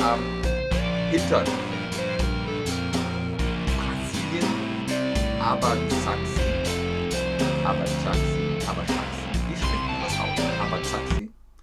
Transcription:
Already playing: A#1
0.00 G4
0.43 C5, kick, closed hi-hat
0.70 A#1 A#2 F3 A#3 D4 F4 A#4 D5, kick, closed hi-hat
1.17 F2, closed hi-hat
1.40 C5
1.45 G2, snare, closed hi-hat
1.73 A#4
1.91 G2, closed hi-hat
1.98 C5
2.19 G2, kick, closed hi-hat
2.23 A#4
2.48 A4
2.65 F2, closed hi-hat
2.72 A#4
2.93 F2, snare, closed hi-hat
3.39 A#1 A#2 F3 A#3 D4 F4 A#4, kick, closed hi-hat
3.67 C2 C3 G3 C4 E4 G4 C5, kick, closed hi-hat
4.13 G2, closed hi-hat
4.41 A2, snare, closed hi-hat
4.87 C3 D5, closed hi-hat
5.15 A2, kick, closed hi-hat
5.62 E2 A4, closed hi-hat
5.89 E1 G4, snare, closed hi-hat
6.36 F1 F2 C3 F3 A3 C4 F4 C5, kick, closed hi-hat
6.64 F1 A4, closed hi-hat
7.11 C2 C5, closed hi-hat
7.38 D2, snare, closed hi-hat
7.85 D2, closed hi-hat
8.13 D2 A4, kick, closed hi-hat
8.60 C2, closed hi-hat
8.86 C2 F2 C3 F3 A3 C4 F4, snare, closed hi-hat
9.34 A#1, kick, closed hi-hat
9.61 C2 C3 G3 C4 E4 G4 C5 C6, kick, closed hi-hat
9.89 A5
10.00 G5
10.09 G1 G5, closed hi-hat
10.25 G5
10.36 A1 D5, snare, closed hi-hat
10.48 C5
10.61 G4
10.83 C2, closed hi-hat
11.10 A1, kick, high tom

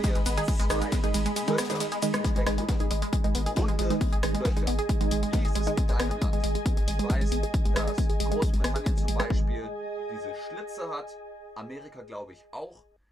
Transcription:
Already playing: G#4 D#5 B5
0.04 D#3 G#3 D#4, kick, snare, closed hi-hat, ride, shaker
0.15 G#1 G#3, closed hi-hat, ride, shaker
0.26 G#1 B3, closed hi-hat, open hi-hat, ride, shaker
0.37 D#3 G#3 D#4 G#4, snare, closed hi-hat, ride, shaker
0.48 G#3, kick, closed hi-hat, open hi-hat, ride, shaker
0.59 G#1 G#3, closed hi-hat, ride, shaker
0.70 G#1 D#3 G#3 D#4, cross-stick, closed hi-hat, open hi-hat, ride, shaker
0.82 G#3, closed hi-hat, ride, shaker
0.92 B3, kick, snare, closed hi-hat, ride, shaker
1.04 G#1 D#3 G#3 D#4 G#4, closed hi-hat, ride, shaker
1.14 G#1 G#3, open hi-hat, ride, shaker
1.26 G#3, closed hi-hat, ride, shaker
1.36 G#3, closed hi-hat, ride, shaker
1.48 D#3 G#3 D#4, closed hi-hat, ride, shaker
1.58 B3, cross-stick, snare, closed hi-hat, open hi-hat, ride, shaker
1.64 snare, closed hi-hat
1.70 D#3 G#3 D#4 G#4, snare, closed hi-hat, ride, shaker
1.75 snare, closed hi-hat
1.80 G#3, snare, closed hi-hat, ride, shaker
1.92 G#3, closed hi-hat, ride, shaker
2.02 D#3 G#3 D#4, closed hi-hat, open hi-hat, ride, shaker
2.14 G#3, cross-stick, closed hi-hat, ride, shaker
2.24 G#3 G#4, kick, closed hi-hat
2.29 D#5
2.36 G#1 G#3, closed hi-hat
2.46 G#1 D#3 G#3 D#4, cross-stick, snare, closed hi-hat, open hi-hat
2.58 G#3, closed hi-hat
2.69 B3 G#5, kick, snare, closed hi-hat
2.80 G#1 D#3 G#3 D#4 G#4, closed hi-hat
2.91 G#1 G#3, closed hi-hat, open hi-hat
3.02 G#3, closed hi-hat
3.13 G#3, kick, closed hi-hat
3.24 G#1 D#3 G#3 D#4, closed hi-hat
3.35 G#1 B3, closed hi-hat, open hi-hat
3.46 G#4, closed hi-hat
3.56 D#3 G#3 D#4, kick, snare, closed hi-hat
3.68 G#1 G#3, closed hi-hat
3.79 G#1 G#3, closed hi-hat, open hi-hat
3.90 D#3 G#3 D#4, snare, closed hi-hat
4.01 B3, kick, closed hi-hat, open hi-hat
4.12 G#1 G#4, closed hi-hat
4.23 G#1 D#3 G#3 D#4, cross-stick, closed hi-hat, open hi-hat
4.34 G#3, closed hi-hat
4.45 G#3, kick, snare, closed hi-hat
4.57 G#1 D#3 G#3 D#4, closed hi-hat
4.67 G#1 B3, closed hi-hat, open hi-hat
4.79 G#4, closed hi-hat
4.89 G#3, kick, closed hi-hat
5.01 G#1 D#3 G#3 D#4, closed hi-hat
5.11 G#1 G#3, closed hi-hat, open hi-hat
5.23 G#3, closed hi-hat
5.33 D#3 G#3 B3 D#4, kick, snare, closed hi-hat
5.45 G#1 G#4, closed hi-hat
5.55 G#1 G#3, closed hi-hat, open hi-hat
5.67 D#3 G#3 D#4, closed hi-hat
5.77 G#3, kick, closed hi-hat
5.89 G#1 G#3, closed hi-hat
5.99 G#1 B3, cross-stick, open hi-hat
6.11 G#4, closed hi-hat
6.22 G#3, kick, closed hi-hat
6.33 G#1 G#3, closed hi-hat
6.44 G#1 G#3, open hi-hat
6.55 G#3, closed hi-hat
6.66 B3, kick, closed hi-hat
6.77 G#1 G#4, closed hi-hat
6.88 G#1 G#3, open hi-hat
6.99 G#3, closed hi-hat
7.10 G#3, kick, closed hi-hat
7.21 G#1 G#3, closed hi-hat
7.32 G#1 B3, open hi-hat
7.43 G#4, closed hi-hat
7.54 G#3, kick, closed hi-hat
7.65 G#1 G#3, closed hi-hat
7.76 G#1 G#3, cross-stick, open hi-hat
7.87 G#3, closed hi-hat
7.98 B3, kick, closed hi-hat
8.09 G#1 G#4, closed hi-hat
8.20 G#1 G#3, open hi-hat
8.31 G#3, closed hi-hat
8.42 G#3, kick, closed hi-hat
8.53 G#1 G#3, closed hi-hat
8.64 G#1 B3, cross-stick, open hi-hat
8.76 G#4, closed hi-hat
8.86 G#3, kick, closed hi-hat
8.98 G#1 G#3, closed hi-hat
9.08 G#1 G#3, open hi-hat
9.20 G#3, cross-stick, closed hi-hat
9.30 G#1 G#3 G#4, kick
9.37 D#5
9.44 G#5

